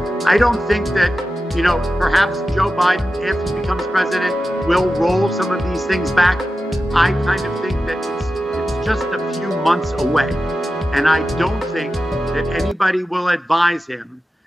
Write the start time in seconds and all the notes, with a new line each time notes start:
Already playing: E3 F#3 B3 E4 F#4 G#4
0.06 cabasa
0.20 E4, open hi-hat, cabasa
0.38 kick, udu, cabasa
0.53 G#4, cabasa
0.71 E5, udu, cabasa
0.85 B1, open hi-hat, cabasa
1.02 F#3 B3 E4 G#4 B4, kick, cabasa
1.18 snare, cabasa
1.36 E5, cabasa
1.49 F#3 B3 E4 G#4, kick, open hi-hat, cabasa
1.68 E1 D5, cabasa
1.83 G#4, cabasa
2.00 F#3 B3 E4, cabasa
2.16 D2 D5, open hi-hat, cabasa
2.34 cabasa
2.46 A1 F#3 A3 B3 C#4 E4 G#4, kick, cabasa
2.50 G#4
2.67 cabasa
2.81 E4, open hi-hat, cabasa
2.99 kick, udu, cabasa
3.13 G#4, cabasa
3.31 E5, udu, cabasa
3.46 E1, open hi-hat, cabasa
3.63 F#3 B3 E4 B4, kick, cabasa
3.79 snare, cabasa
3.96 F#3 B3 E4 G#4 E5, cabasa
4.09 F#3 B3 E4, open hi-hat, cabasa
4.14 B4
4.29 C#5, cabasa
4.44 G#4, cabasa
4.62 kick, cabasa
4.76 E1 C#5, open hi-hat, cabasa
4.95 cabasa
5.07 A1 F#3 B3 E4 G#4, cabasa
5.28 cabasa
5.42 E4, open hi-hat, cabasa
5.60 kick, udu, cabasa
5.75 G#4, cabasa
5.92 E5, udu, cabasa
6.07 E1, open hi-hat, cabasa
6.24 F#3 B3 E4 G#4 B4, kick, cabasa
6.40 snare, cabasa
6.58 E5, cabasa
6.72 E1 G#4, kick, open hi-hat, cabasa
6.88 F#3 B3 C#4 E4, cabasa
6.92 A3
7.05 C#2 G#4, cabasa
7.23 cabasa
7.38 A1 B3, open hi-hat, cabasa
7.56 B4, cabasa
7.68 E1 E3 F#3 B3 E4 F#4 G#4, kick, cabasa
7.72 G#4
7.88 cabasa
8.03 E4, open hi-hat, cabasa
8.20 kick, udu, cabasa
8.35 G#4, cabasa
8.53 E5, udu, cabasa
8.68 B1, open hi-hat, cabasa
8.85 F#3 B3 E4 B4 C#5, kick, cabasa
9.01 snare, cabasa
9.18 F#3 B3 E4 G#4 E5, cabasa
9.31 F#3 B3 E4, open hi-hat, cabasa
9.51 D5, cabasa
9.66 G#4, cabasa
9.84 kick, cabasa
9.98 B1 D5, open hi-hat, cabasa
10.16 cabasa
10.29 E1 F#3 B3 E4 G#4, cabasa
10.49 cabasa
10.64 E4, open hi-hat, cabasa
10.81 kick, udu, cabasa
10.96 G#4, cabasa
11.14 E5, udu, cabasa
11.29 B1, open hi-hat, cabasa
11.46 F#3 B3 E4 G#4 B4, kick, cabasa
11.61 snare, cabasa
11.79 E5, cabasa
11.93 F#3 B3 E4 G#4, kick, open hi-hat, cabasa
12.12 E1 D5, cabasa
12.27 G#4, cabasa
12.43 F#3 B3 E4, cabasa
12.60 D2 D5, open hi-hat, cabasa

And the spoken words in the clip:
I don't think that you know perhaps Joe Biden, if he becomes president, will roll some of these things back. I kind of think that it's it's just a few months away, and I don't think that anybody will advise him